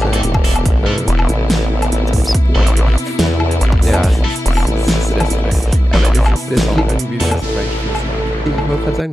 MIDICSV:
0, 0, Header, 1, 8, 480
1, 0, Start_track
1, 0, Key_signature, 0, "minor"
1, 0, Tempo, 422535
1, 744, Time_signature, 4, 2, 24, 8
1, 10226, End_track
2, 0, Start_track
2, 0, Title_t, "Supersaw synth"
2, 0, Program_c, 0, 81
2, 8425, Note_on_c, 0, 69, 100
2, 9054, Note_off_c, 0, 69, 0
2, 9145, Note_on_c, 0, 69, 94
2, 9774, Note_off_c, 0, 69, 0
2, 9865, Note_on_c, 0, 69, 87
2, 10138, Note_off_c, 0, 69, 0
2, 10226, End_track
3, 0, Start_track
3, 0, Title_t, "Distorted electric guitar"
3, 0, Program_c, 1, 30
3, 147, Note_on_c, 1, 69, 104
3, 152, Note_on_c, 1, 64, 82
3, 156, Note_on_c, 1, 57, 82
3, 227, Note_off_c, 1, 57, 0
3, 227, Note_off_c, 1, 69, 0
3, 228, Note_off_c, 1, 64, 0
3, 501, Note_on_c, 1, 69, 97
3, 507, Note_on_c, 1, 64, 68
3, 512, Note_on_c, 1, 57, 77
3, 590, Note_off_c, 1, 57, 0
3, 590, Note_off_c, 1, 64, 0
3, 590, Note_off_c, 1, 69, 0
3, 980, Note_on_c, 1, 69, 89
3, 987, Note_on_c, 1, 64, 71
3, 992, Note_on_c, 1, 57, 79
3, 1069, Note_off_c, 1, 57, 0
3, 1070, Note_off_c, 1, 64, 0
3, 1070, Note_off_c, 1, 69, 0
3, 2900, Note_on_c, 1, 69, 82
3, 2906, Note_on_c, 1, 64, 62
3, 2913, Note_on_c, 1, 57, 68
3, 3039, Note_off_c, 1, 64, 0
3, 3040, Note_off_c, 1, 57, 0
3, 3040, Note_off_c, 1, 69, 0
3, 4821, Note_on_c, 1, 69, 88
3, 4825, Note_on_c, 1, 64, 73
3, 4830, Note_on_c, 1, 57, 76
3, 4909, Note_off_c, 1, 57, 0
3, 4909, Note_off_c, 1, 64, 0
3, 4909, Note_off_c, 1, 69, 0
3, 6740, Note_on_c, 1, 69, 85
3, 6747, Note_on_c, 1, 64, 66
3, 6753, Note_on_c, 1, 57, 63
3, 6880, Note_off_c, 1, 57, 0
3, 6880, Note_off_c, 1, 64, 0
3, 6880, Note_off_c, 1, 69, 0
3, 8181, Note_on_c, 1, 69, 97
3, 8186, Note_on_c, 1, 64, 72
3, 8190, Note_on_c, 1, 57, 78
3, 8270, Note_off_c, 1, 57, 0
3, 8270, Note_off_c, 1, 64, 0
3, 8270, Note_off_c, 1, 69, 0
3, 10226, End_track
4, 0, Start_track
4, 0, Title_t, "String section"
4, 0, Program_c, 2, 48
4, 0, Note_on_c, 2, 48, 84
4, 0, Note_on_c, 2, 59, 76
4, 0, Note_on_c, 2, 67, 89
4, 724, Note_off_c, 2, 67, 0
4, 745, Note_on_c, 2, 64, 90
4, 8378, Note_off_c, 2, 48, 0
4, 8378, Note_off_c, 2, 59, 0
4, 8404, Note_off_c, 2, 64, 0
4, 8425, Note_on_c, 2, 57, 66
4, 8425, Note_on_c, 2, 64, 82
4, 8426, Note_on_c, 2, 48, 70
4, 10226, Note_off_c, 2, 48, 0
4, 10226, Note_off_c, 2, 57, 0
4, 10226, Note_off_c, 2, 64, 0
4, 10226, End_track
5, 0, Start_track
5, 0, Title_t, "Wobble bass"
5, 0, Program_c, 3, 39
5, 0, Note_on_c, 3, 33, 97
5, 246, Note_off_c, 3, 33, 0
5, 264, Note_on_c, 3, 28, 97
5, 726, Note_off_c, 3, 28, 0
5, 744, Note_on_c, 3, 33, 98
5, 966, Note_off_c, 3, 33, 0
5, 1464, Note_on_c, 3, 33, 100
5, 2166, Note_off_c, 3, 33, 0
5, 2182, Note_on_c, 3, 33, 98
5, 2645, Note_off_c, 3, 33, 0
5, 3624, Note_on_c, 3, 40, 95
5, 4086, Note_off_c, 3, 40, 0
5, 4344, Note_on_c, 3, 40, 98
5, 4566, Note_off_c, 3, 40, 0
5, 4583, Note_on_c, 3, 33, 96
5, 4806, Note_off_c, 3, 33, 0
5, 5304, Note_on_c, 3, 33, 99
5, 6006, Note_off_c, 3, 33, 0
5, 6025, Note_on_c, 3, 33, 98
5, 6486, Note_off_c, 3, 33, 0
5, 7464, Note_on_c, 3, 33, 99
5, 7926, Note_off_c, 3, 33, 0
5, 8184, Note_on_c, 3, 40, 103
5, 8406, Note_off_c, 3, 40, 0
5, 8423, Note_on_c, 3, 33, 84
5, 10226, Note_off_c, 3, 33, 0
5, 10226, End_track
6, 0, Start_track
6, 0, Title_t, "Wobble bass"
6, 0, Program_c, 4, 39
6, 1224, Note_on_c, 4, 28, 98
6, 1446, Note_off_c, 4, 28, 0
6, 2904, Note_on_c, 4, 33, 98
6, 3366, Note_off_c, 4, 33, 0
6, 4103, Note_on_c, 4, 33, 101
6, 4326, Note_off_c, 4, 33, 0
6, 5064, Note_on_c, 4, 28, 100
6, 5286, Note_off_c, 4, 28, 0
6, 6744, Note_on_c, 4, 33, 97
6, 7206, Note_off_c, 4, 33, 0
6, 10226, End_track
7, 0, Start_track
7, 0, Title_t, "Downlifter"
7, 0, Program_c, 5, 103
7, 8424, Note_on_c, 5, 60, 63
7, 10226, Note_off_c, 5, 60, 0
7, 10226, End_track
8, 0, Start_track
8, 0, Title_t, "Drums"
8, 25, Note_on_c, 9, 77, 61
8, 138, Note_off_c, 9, 77, 0
8, 151, Note_on_c, 9, 42, 53
8, 264, Note_off_c, 9, 42, 0
8, 265, Note_on_c, 9, 42, 82
8, 378, Note_off_c, 9, 42, 0
8, 391, Note_on_c, 9, 36, 110
8, 392, Note_on_c, 9, 77, 61
8, 504, Note_off_c, 9, 36, 0
8, 505, Note_off_c, 9, 77, 0
8, 505, Note_on_c, 9, 46, 88
8, 619, Note_off_c, 9, 46, 0
8, 631, Note_on_c, 9, 42, 54
8, 631, Note_on_c, 9, 77, 54
8, 744, Note_off_c, 9, 42, 0
8, 744, Note_on_c, 9, 36, 118
8, 744, Note_on_c, 9, 42, 78
8, 745, Note_off_c, 9, 77, 0
8, 858, Note_off_c, 9, 36, 0
8, 858, Note_off_c, 9, 42, 0
8, 1111, Note_on_c, 9, 42, 54
8, 1224, Note_off_c, 9, 42, 0
8, 1224, Note_on_c, 9, 42, 76
8, 1338, Note_off_c, 9, 42, 0
8, 1350, Note_on_c, 9, 77, 64
8, 1464, Note_off_c, 9, 77, 0
8, 1464, Note_on_c, 9, 42, 53
8, 1577, Note_off_c, 9, 42, 0
8, 1703, Note_on_c, 9, 38, 124
8, 1703, Note_on_c, 9, 42, 79
8, 1817, Note_off_c, 9, 38, 0
8, 1817, Note_off_c, 9, 42, 0
8, 2070, Note_on_c, 9, 42, 51
8, 2070, Note_on_c, 9, 77, 53
8, 2183, Note_off_c, 9, 42, 0
8, 2183, Note_on_c, 9, 42, 75
8, 2184, Note_off_c, 9, 77, 0
8, 2297, Note_off_c, 9, 42, 0
8, 2423, Note_on_c, 9, 46, 91
8, 2424, Note_on_c, 9, 36, 63
8, 2537, Note_off_c, 9, 36, 0
8, 2537, Note_off_c, 9, 46, 0
8, 2550, Note_on_c, 9, 42, 52
8, 2663, Note_off_c, 9, 42, 0
8, 2663, Note_on_c, 9, 42, 78
8, 2664, Note_on_c, 9, 36, 119
8, 2777, Note_off_c, 9, 42, 0
8, 2778, Note_off_c, 9, 36, 0
8, 3030, Note_on_c, 9, 42, 51
8, 3143, Note_off_c, 9, 42, 0
8, 3143, Note_on_c, 9, 42, 76
8, 3257, Note_off_c, 9, 42, 0
8, 3383, Note_on_c, 9, 42, 52
8, 3497, Note_off_c, 9, 42, 0
8, 3623, Note_on_c, 9, 38, 119
8, 3623, Note_on_c, 9, 42, 79
8, 3737, Note_off_c, 9, 38, 0
8, 3737, Note_off_c, 9, 42, 0
8, 3863, Note_on_c, 9, 77, 67
8, 3977, Note_off_c, 9, 77, 0
8, 3989, Note_on_c, 9, 42, 51
8, 4103, Note_off_c, 9, 42, 0
8, 4103, Note_on_c, 9, 42, 76
8, 4216, Note_off_c, 9, 42, 0
8, 4230, Note_on_c, 9, 36, 103
8, 4343, Note_on_c, 9, 46, 93
8, 4344, Note_off_c, 9, 36, 0
8, 4456, Note_off_c, 9, 46, 0
8, 4470, Note_on_c, 9, 42, 51
8, 4470, Note_on_c, 9, 77, 55
8, 4583, Note_off_c, 9, 42, 0
8, 4583, Note_on_c, 9, 42, 78
8, 4584, Note_off_c, 9, 77, 0
8, 4584, Note_on_c, 9, 36, 116
8, 4697, Note_off_c, 9, 36, 0
8, 4697, Note_off_c, 9, 42, 0
8, 4950, Note_on_c, 9, 42, 55
8, 5064, Note_off_c, 9, 42, 0
8, 5064, Note_on_c, 9, 42, 80
8, 5178, Note_off_c, 9, 42, 0
8, 5191, Note_on_c, 9, 77, 70
8, 5304, Note_on_c, 9, 42, 53
8, 5305, Note_off_c, 9, 77, 0
8, 5418, Note_off_c, 9, 42, 0
8, 5544, Note_on_c, 9, 38, 116
8, 5544, Note_on_c, 9, 42, 79
8, 5658, Note_off_c, 9, 38, 0
8, 5658, Note_off_c, 9, 42, 0
8, 5910, Note_on_c, 9, 42, 52
8, 5910, Note_on_c, 9, 77, 57
8, 6024, Note_off_c, 9, 42, 0
8, 6024, Note_off_c, 9, 77, 0
8, 6024, Note_on_c, 9, 42, 79
8, 6138, Note_off_c, 9, 42, 0
8, 6264, Note_on_c, 9, 36, 61
8, 6264, Note_on_c, 9, 46, 97
8, 6377, Note_off_c, 9, 46, 0
8, 6378, Note_off_c, 9, 36, 0
8, 6390, Note_on_c, 9, 42, 53
8, 6503, Note_off_c, 9, 42, 0
8, 6503, Note_on_c, 9, 42, 81
8, 6504, Note_on_c, 9, 36, 120
8, 6617, Note_off_c, 9, 42, 0
8, 6618, Note_off_c, 9, 36, 0
8, 6744, Note_on_c, 9, 38, 63
8, 6857, Note_off_c, 9, 38, 0
8, 6870, Note_on_c, 9, 42, 54
8, 6983, Note_off_c, 9, 42, 0
8, 6983, Note_on_c, 9, 42, 82
8, 7097, Note_off_c, 9, 42, 0
8, 7110, Note_on_c, 9, 77, 67
8, 7223, Note_off_c, 9, 77, 0
8, 7223, Note_on_c, 9, 46, 65
8, 7337, Note_off_c, 9, 46, 0
8, 7463, Note_on_c, 9, 38, 121
8, 7463, Note_on_c, 9, 42, 82
8, 7577, Note_off_c, 9, 38, 0
8, 7577, Note_off_c, 9, 42, 0
8, 7703, Note_on_c, 9, 77, 64
8, 7817, Note_off_c, 9, 77, 0
8, 7830, Note_on_c, 9, 42, 54
8, 7943, Note_off_c, 9, 42, 0
8, 7943, Note_on_c, 9, 42, 85
8, 8057, Note_off_c, 9, 42, 0
8, 8183, Note_on_c, 9, 46, 99
8, 8296, Note_off_c, 9, 46, 0
8, 8309, Note_on_c, 9, 42, 55
8, 8309, Note_on_c, 9, 77, 58
8, 8423, Note_off_c, 9, 42, 0
8, 8423, Note_off_c, 9, 77, 0
8, 9030, Note_on_c, 9, 77, 54
8, 9143, Note_off_c, 9, 77, 0
8, 9750, Note_on_c, 9, 77, 47
8, 9863, Note_off_c, 9, 77, 0
8, 10226, End_track
0, 0, End_of_file